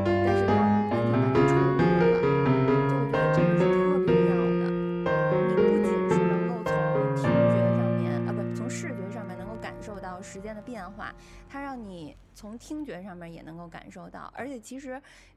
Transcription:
0.00 0.46 G2 medium
0.05 0.27 F4 loud
0.27 0.48 G4 loud
0.48 0.75 G#2 medium
0.48 1.32 G#4 medium
0.91 1.13 A#2 medium
1.13 1.35 C3 medium
1.35 1.62 C#3 loud
1.35 1.56 F4 medium
1.57 1.78 F#4 medium
1.79 2.06 F3 loud
1.79 2.00 G#4 medium
2.00 3.10 A#4 medium
2.23 2.45 C#3 loud
2.45 2.67 C3 medium
2.68 2.96 C#3 medium
3.14 3.36 D#3 medium
3.14 3.43 C5 medium
3.37 3.60 F3 medium
3.60 3.90 F#3 medium
3.60 3.90 C#5 medium
4.07 5.03 F3 medium
4.07 5.03 A#4 medium
5.06 5.31 D#3 medium
5.06 5.38 C5 medium
5.31 5.57 F#3 medium
5.57 5.83 G#3 medium
5.57 5.90 A#4 medium
5.84 6.10 F#3 medium
6.11 6.45 F3 medium
6.11 6.45 A4 medium
6.66 6.94 D#3 medium
6.66 7.02 C5 medium
6.95 7.23 C#3 medium
7.24 11.90 A#2 medium
7.24 11.93 F3 medium
7.24 11.93 A#3 medium
7.24 11.90 D5 medium

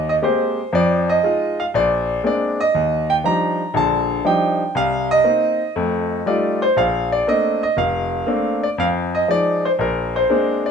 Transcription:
0.00 0.16 D#2 medium
0.09 0.14 D#5 medium
0.22 0.58 G#3 medium
0.22 0.59 A#3 soft
0.22 0.59 C4 soft
0.22 0.59 G4 medium
0.22 0.75 C5 medium
0.73 1.17 F2 medium
0.73 1.16 F3 medium
0.73 1.09 D5 medium
1.09 1.60 D#5 medium
1.23 1.59 G#3 soft
1.23 1.60 D#4 soft
1.23 1.60 F4 medium
1.60 1.65 F5 medium
1.74 2.18 A#1 medium
1.74 2.21 D5 medium
2.24 2.60 G#3 medium
2.24 2.60 A#3 medium
2.24 2.60 C4 soft
2.24 2.60 D4 medium
2.24 2.61 D5 medium
2.60 3.11 D#5 loud
2.75 3.18 D#2 medium
3.10 3.15 G5 loud
3.24 3.60 F3 medium
3.24 3.61 G3 soft
3.24 3.61 D4 soft
3.24 3.61 D#4 medium
3.24 3.77 A#5 medium
3.74 4.18 A#1 medium
3.74 4.18 D3 medium
3.74 4.27 A5 loud
4.25 4.61 F3 medium
4.25 4.61 G3 soft
4.25 4.61 D4 medium
4.25 4.61 D#4 medium
4.25 4.77 G5 medium
4.75 5.19 C2 medium
4.75 5.08 F5 loud
5.11 6.30 D#5 loud
5.24 5.61 A#3 medium
5.24 5.61 C4 soft
5.24 5.61 D#4 medium
5.76 6.20 F2 medium
5.76 6.20 A3 medium
6.26 6.62 G3 medium
6.26 6.63 A3 medium
6.26 6.63 D#4 medium
6.26 6.63 F4 medium
6.26 6.62 D5 medium
6.62 6.76 C5 medium
6.77 7.20 A#1 medium
6.77 7.09 F5 medium
7.12 7.26 D5 medium
7.27 7.63 A3 medium
7.27 7.63 A#3 soft
7.27 7.64 C4 soft
7.27 7.64 D4 medium
7.27 7.62 D#5 medium
7.63 7.77 D#5 medium
7.77 8.21 F1 medium
7.77 8.58 F5 medium
8.27 8.63 A3 medium
8.27 8.63 A#3 medium
8.27 8.64 C4 medium
8.27 8.64 D4 medium
8.63 8.68 D5 medium
8.78 9.22 F2 medium
8.78 8.87 F5 medium
9.15 9.28 D#5 medium
9.28 9.64 F3 medium
9.28 9.65 G#3 soft
9.28 9.65 D#4 medium
9.28 9.65 D5 loud
9.65 9.70 C5 medium
9.79 10.22 A#1 medium
9.79 10.61 A#4 medium
10.16 10.66 C5 medium
10.30 10.65 G#3 medium
10.30 10.65 A#3 medium
10.30 10.66 C4 medium
10.30 10.66 D4 medium
10.66 10.70 D5 medium

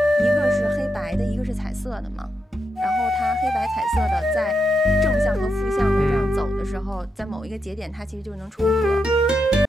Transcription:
0.00 1.29 D5 loud
0.20 1.03 G1 medium
1.12 2.37 G1 medium
2.53 3.77 D2 medium
2.77 3.48 F#5 loud
3.47 3.67 G5 loud
3.66 3.84 A5 medium
3.83 3.99 A#5 medium
3.93 4.76 D2 medium
3.97 4.10 F#5 medium
4.09 4.18 G5 medium
4.21 4.35 D#5 medium
4.33 4.45 D5 medium
4.43 5.15 D#5 loud
4.85 5.69 G1 medium
5.14 5.37 D5 medium
5.35 5.41 G4 medium
5.39 5.51 F#4 medium
5.50 6.78 G4 medium
5.79 7.04 G1 loud
7.19 8.44 D2 medium
8.59 9.42 D2 medium
8.59 8.83 A4 loud
8.82 9.05 G4 loud
9.05 9.65 A#4 medium
9.05 9.30 A#4 loud
9.29 9.55 C5 loud
9.29 9.65 C5 medium
9.52 9.65 G1 medium
9.52 9.65 D5 loud

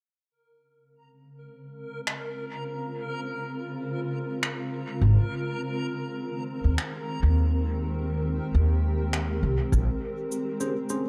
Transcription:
0.31 5.01 C#3 medium
0.31 9.74 A#4 medium
0.54 11.08 C4 medium
0.77 11.08 G#3 medium
1.25 11.08 A#4 medium
1.59 6.01 F4 medium
2.07 finger snap medium
4.43 finger snap medium
5.01 5.15 G#1 medium
5.01 9.72 D#3 medium
5.95 11.06 G4 medium
6.64 6.76 D#2 medium
6.78 finger snap medium
7.23 8.38 D#2 medium
8.54 9.40 D#2 medium
9.13 finger snap medium
9.43 9.56 C2 medium
9.72 9.86 A#1 medium
9.72 11.08 C#3 medium
9.72 kick loud
9.72 cabasa medium
10.18 11.08 F4 medium
10.32 cabasa medium
10.60 10.73 C#4 medium
10.60 10.73 G#4 medium
10.60 10.73 C5 medium
10.60 cabasa soft
10.89 11.08 C#4 medium
10.89 11.08 G#4 medium
10.89 11.08 C5 medium
10.89 cabasa medium

